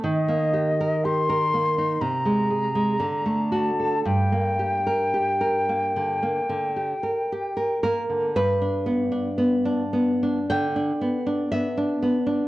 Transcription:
<<
  \new Staff \with { instrumentName = "Flute" } { \time 4/4 \key g \minor \tempo 4 = 58 ees''4 c'''4 bes''4. a''8 | g''2.~ g''8 r8 | \key g \major r1 | }
  \new Staff \with { instrumentName = "Nylon-string guitar" } { \time 4/4 \key g \minor << { r1 | r2. r8 bes'8 | \key g \major b'2 g''4 e''4 | } \\ { ees16 bes16 g'16 bes'16 g'16 bes'16 bes16 ees'16 c16 aes16 aes'16 aes16 d16 a16 fis'16 a'16 | g,16 bes16 g'16 bes'16 g'16 bes'16 bes16 d16 bes16 d16 g'16 bes'16 g'16 bes'16 bes16 d16 | g,16 d'16 b16 d'16 b16 d'16 b16 d'16 d16 d'16 b16 d'16 b16 d'16 b16 d'16 | } >> }
>>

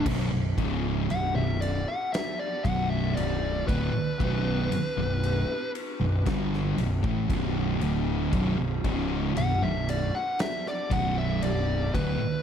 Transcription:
<<
  \new Staff \with { instrumentName = "Lead electric guitar" } { \time 4/4 \key b \minor \tempo 4 = 58 r4 fis''16 e''16 d''16 fis''16 e''16 d''16 fis''16 e''16 d''8 b'8~ | b'4. r2 r8 | r4 fis''16 e''16 d''16 fis''16 e''16 d''16 fis''16 e''16 d''8 b'8 | }
  \new Staff \with { instrumentName = "Distorted electric guitar" } { \clef bass \time 4/4 \key b \minor <b,, fis,>16 <b,, fis,>16 <cis, gis, cis>8 <b,, fis,>16 <b,, fis,>8 r8. <b,, fis, b,>8 <b,, fis,>8 <d, a,>16 r16 | <b,, fis, b,>8 r16 <b,, fis,>8 r8 <b,, fis,>16 <g, d g>8 <b,, fis,>16 <a, e>16 <b,, fis, b,>8 <d, a, d>8 | <b,, fis,>16 <b,, fis,>16 <cis, gis, cis>8 <b,, fis,>16 <b,, fis,>8 r8. <b,, fis, b,>8 <b,, fis,>8 <d, a,>16 r16 | }
  \new Staff \with { instrumentName = "Distorted electric guitar" } { \clef bass \time 4/4 \key b \minor <b,, fis,>16 <b,, fis,>16 <cis, gis, cis>8 <b,, fis,>16 <b,, fis,>8 r8. <b,, fis, b,>8 <b,, fis,>8 <d, a,>16 r16 | <b,, fis, b,>8 r16 <b,, fis,>8 r8 <b,, fis,>16 <g, d g>8 <b,, fis,>16 <a, e>16 <b,, fis, b,>8 <d, a, d>8 | <b,, fis,>16 <b,, fis,>16 <cis, gis, cis>8 <b,, fis,>16 <b,, fis,>8 r8. <b,, fis, b,>8 <b,, fis,>8 <d, a,>16 r16 | }
  \new Staff \with { instrumentName = "Fingered electric bass" } { \clef bass \time 4/4 \key b \minor b,,,16 b,,,16 cis,,8 b,,,16 b,,,8 r8. b,,,8 b,,,8 d,,16 r16 | b,,,8 r16 b,,,8 r8 b,,,16 g,,8 b,,,16 a,,16 b,,,8 d,,8 | b,,,16 b,,,16 cis,,8 b,,,16 b,,,8 r8. b,,,8 b,,,8 d,,16 r16 | }
  \new DrumStaff \with { instrumentName = "Drums" } \drummode { \time 4/4 <cymc bd>8 <bd cymr>8 cymr8 cymr8 <cymr sn>8 <bd cymr>8 cymr8 <bd cymr>8 | <bd cymr>8 cymr8 cymr8 cymr8 <bd cymr sn>16 sn16 cymr16 bd16 <bd cymr>8 cymr8 | <bd cymr>8 <bd cymr>8 cymr8 cymr8 <cymr sn>16 sn16 <bd cymr>8 cymr8 <bd cymr>8 | }
>>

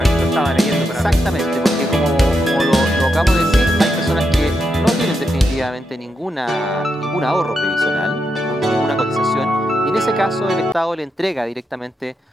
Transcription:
<<
  \new Staff \with { instrumentName = "Soft synth lead" } { \time 4/4 \key e \mixolydian \tempo 4 = 112 r1 | r8 gis'''16 a'''16 gis'''4 e'''8 gis'''4 r8 | r1 | \tuplet 3/2 { r4 e'''8 } d'''4 fis'''4. r8 |
\tuplet 3/2 { r4 e'''8 } cis'''4 e'''4. r8 | }
  \new Staff \with { instrumentName = "Clean electric guitar" } { \time 4/4 \key e \mixolydian <e' gis' d''>8 <e' gis' d''>16 <e' gis' d''>16 r16 <e' gis' d''>8 r4. r16 <e' gis' d''>8 | <e' gis' d''>8 <e' gis' d''>16 <e' gis' d''>16 r16 <e' gis' d''>8 r4 r16 <e' gis' d''>8 r16 <e' gis' d''>16 | <e' gis' d''>8 <e' gis' d''>16 <e' gis' d''>16 r16 <e' gis' d''>8 r2 r16 | r1 |
r1 | }
  \new Staff \with { instrumentName = "Synth keys" } { \time 4/4 \key e \mixolydian << { <b e' gis' d''>2 r8 <b e' gis' d''>4 <b e' gis' d''>8 | <b e' gis' b'>2 r8 <b e' gis' d''>4 <b e' gis' d''>8 | <b e' gis' d''>2 r2 | <fis' a' d''>2 r8 <fis' a' d''>4 <fis' a' d''>8 |
<e' fis' a' cis'' fis''>2 r8 <e' fis' a' cis'' gis''>4 <e' fis' a' cis'' fis''>8 | } \\ { e4. r2 r8 | e4. r2 r8 | e4. r2 r8 | d4. r2 r8 |
a,4. r2 r8 | } >> }
  \new Staff \with { instrumentName = "Analog synth pad" } { \clef bass \time 4/4 \key e \mixolydian << { r1 | <gis e'>1~ | <gis e'>2 r2 | <a fis'>1~ |
<a fis'>1 | } \\ { r1 | d1~ | d2 r2 | d1 |
cis1 | } >> }
  \new Staff \with { instrumentName = "Slap bass" } { \clef bass \time 4/4 \key e \mixolydian e,8 r16 e,16 r16 e16 r16 e,16 e,8 r4 dis,8 | e,8 r16 e16 e,8 e,8 e8 r16 e,16 r8 dis,8 | e,8 r16 e,16 r16 e16 r16 e,16 r2 | r1 |
r1 | }
  \new DrumStaff \with { instrumentName = "Drums" } \drummode { \time 4/4 <hh bd>16 hh16 hh16 hh16 <sn tamb>16 hh16 hh16 hh16 <hh bd>16 hh16 hh16 hh16 <sn tamb>16 hh16 hh16 hh16 | <hh bd>16 hh16 hh16 hh16 <sn tamb>16 hh16 hh16 hh16 <hh bd>16 hh16 <hh bd>16 hh16 <sn tamb>16 hh16 hh16 hh16 | <hh bd>16 hh16 hh16 hh16 <sn tamb>16 hh16 hh16 hh16 <cymc bd>4 r4 | r4 r4 r4 r4 |
r4 r4 r4 r4 | }
>>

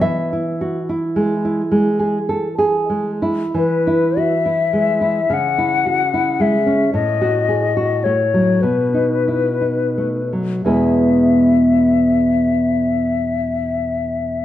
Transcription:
<<
  \new Staff \with { instrumentName = "Flute" } { \time 6/8 \key e \major \tempo 4. = 34 r2. | b'8 e''4 fis''4 e''8 | dis''4 cis''8 b'4. | e''2. | }
  \new Staff \with { instrumentName = "Nylon-string guitar" } { \time 6/8 \key e \major << { e''4. r4. | r2. | r2. | <e, b, gis b e' gis'>2. | } \\ { e16 e'16 fis'16 e'16 gis16 e'16 gis16 gis'16 a'16 gis'16 gis16 e'16 | e16 e'16 fis'16 e'16 gis16 e'16 cis16 e'16 fis'16 e'16 gis16 cis'16 | a,16 fis'16 gis'16 fis'16 a16 fis16 b,16 dis'16 e'16 dis'16 a16 fis16 | r2. | } >> }
>>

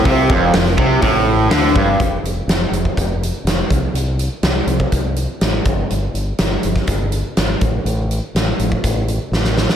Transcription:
<<
  \new Staff \with { instrumentName = "String machine" } { \time 4/4 \key f \lydian \tempo 4 = 123 <c' f' c'' f''>1 | r1 | r1 | r1 |
r1 | }
  \new Staff \with { instrumentName = "Overdriven electric guitar" } { \clef bass \time 4/4 \key f \lydian c8 f,8 f,8 c8 a,4 d8 g,8 | r1 | r1 | r1 |
r1 | }
  \new Staff \with { instrumentName = "Overdriven electric guitar" } { \clef bass \time 4/4 \key f \lydian c8 f,8 f,8 c8 a,4 d8 g,8 | r1 | r1 | r1 |
r1 | }
  \new Staff \with { instrumentName = "Fingered electric bass" } { \clef bass \time 4/4 \key f \lydian c,8 f,,8 f,,8 c,8 a,,4 d,8 g,,8 | f,,8 f,,8 f,,8 f,,8 f,,4 f,,8 c,8 | c,4 c,8 c,8 c,4 a,,8 g,,8 | g,,8 g,,8 g,,8 g,,8 g,,4 gis,,8 a,,8 |
a,,4 a,,8 a,,8 a,,4 a,,4 | }
  \new DrumStaff \with { instrumentName = "Drums" } \drummode { \time 4/4 <hho bd>8 bd8 <hho sn>16 sn16 bd8 <hho bd>4 <hho sn>8 bd8 | <hh bd>8 hh8 <hh sn>8 hh16 bd16 <hh bd>8 hh8 <hh sn>8 <hh bd>8 | hh8 hh8 <hh sn>8 hh16 bd16 <hh bd>8 hh8 <hh sn>8 <hh bd>8 | hh8 hh8 <hh sn>8 hh16 <bd sn>16 <hh bd>8 hh8 <hh sn>8 <hh bd>8 |
hh8 hh8 <hh sn>8 hh16 bd16 <hh bd>8 hh8 sn16 sn16 sn16 sn16 | }
>>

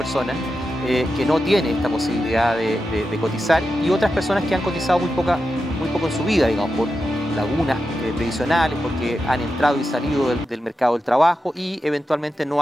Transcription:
<<
  \new Staff \with { instrumentName = "Lead electric guitar" } { \time 4/4 \key d \major \tempo 4 = 206 <c' c''>2. r4 | <d' d''>8 <d' d''>8 <e' e''>4 <fis' fis''>4. <a' a''>8~ | <a' a''>4. r2 r8 | <d' d''>8 <d' d''>8 <e' e''>4 <fis' fis''>8 <fis' fis''>8 <d' d''>8 <e' e''>8 |
<c' c''>2. r4 | <d' d''>8 <d' d''>8 <e' e''>8 <fis' fis''>8 <d' d''>8 <e' e''>4 <e' e''>8 | <d' d''>2.~ <d' d''>8 r8 | r1 |
r1 | }
  \new Staff \with { instrumentName = "Overdriven electric guitar" } { \clef bass \time 4/4 \key d \major <c g c' e' g' c''>4 <c g c' e' g' c''>2~ <c g c' e' g' c''>8 <d, a, d a fis'>8~ | <d, a, d a fis'>4 <d, a, d a fis'>2~ <d, a, d a fis'>8 r8 | <a, e a cis' e' a'>4. <a, e a cis' e' a'>2~ <a, e a cis' e' a'>8 | <d, a, d a fis'>4. <d, a, d a fis'>2 <c g c' e' g' c''>8~ |
<c g c' e' g' c''>4 <c g c' e' g' c''>2~ <c g c' e' g' c''>8 <d, a, d a fis'>8~ | <d, a, d a fis'>4 <d, a, d a fis'>2~ <d, a, d a fis'>8 r8 | <d, a, d a fis'>4. <d, a, d a fis'>2~ <d, a, d a fis'>8 | <d, a, d>8 <d, a,>8 <e, b, e>8 <d, a, d>4 <e, b, e>8 r8 <d, a, d>8~ |
<d, a, d>8 <e, b, e>8 <g, d g>4. <d, a, d>8 <a, e a>8 <d, a, d>8 | }
  \new Staff \with { instrumentName = "Distorted electric guitar" } { \clef bass \time 4/4 \key d \major <c g c'>4. <c g c'>2 <d, a, d>8~ | <d, a, d>4. <d, a, d>2 r8 | <a, e a>2 <a, e a>2 | <d, a, d>2 <d, a, d>4. <c g c'>8~ |
<c g c'>4. <c g c'>2 <d, a, d>8~ | <d, a, d>4. <d, a, d>2 r8 | <d, a, d>2 <d, a, d>2 | <d, a, d>8 <d, a,>8 <e, b, e>8 <d, a, d>4 <e, b, e>8 r8 <d, a, d>8~ |
<d, a, d>8 <e, b, e>8 <g, d g>4. <d, a, d>8 <a, e a>8 <d, a, d>8 | }
  \new Staff \with { instrumentName = "Picked electric bass" } { \clef bass \time 4/4 \key d \major c,8 c,8 c,8 c,8 c,8 c,8 e,,8 d,,8 | d,,8 d,,8 d,,8 d,8 d,,8 d,,8 d,,8 d,,8 | a,,8 a,,8 a,,8 a,8 a,,8 a,,8 a,,8 a,,8 | d,,8 d,,8 d,,8 d,8 d,,8 d,,8 d,,8 c,8 |
c,8 c,8 c,8 c,8 c,8 c,8 e,,8 d,,8 | d,,8 d,,8 d,,8 d,8 d,,8 d,,8 d,,8 d,,8 | d,,8 d,,8 d,,8 d,8 d,,8 d,,8 d,,8 d,,8 | d,,8 d,,8 e,,8 d,,4 e,,8 r8 d,,8~ |
d,,8 e,,8 g,,4. d,,8 a,,8 d,,8 | }
  \new DrumStaff \with { instrumentName = "Drums" } \drummode { \time 4/4 r4 <hho sn>8. bd16 <hho bd>4 <hho sn>8 <cymc bd>8 | r4 <hho sn>8. bd16 <hho bd>4 <hho sn>8. bd16 | <hho bd>4 <hho sn>8. bd16 <hho bd>4 <hho sn>8 sn8 | <cymc bd>4 <hho sn>8. bd16 <hho bd>4 <hho sn>8 bd8 |
hho4 <hho sn>8. bd16 <hho bd>4 <hho sn>8 bd8 | cymc4 <hho sn>8. bd16 <hho bd>4 <hho sn>8. bd16 | <hho bd>4 <hho sn>8. bd16 <hho bd>4 <hho sn>8 sn8 | <cymc bd>8 cymc8 <cymc sn>8 <cymc bd>8 cymc8 <cymc bd>8 <cymc sn>8 <cymc bd>8 |
<cymc bd>8 <cymc bd>8 <cymc sn>8 cymc8 cymc8 <cymc bd>8 <cymc sn>8 <cymc bd>8 | }
>>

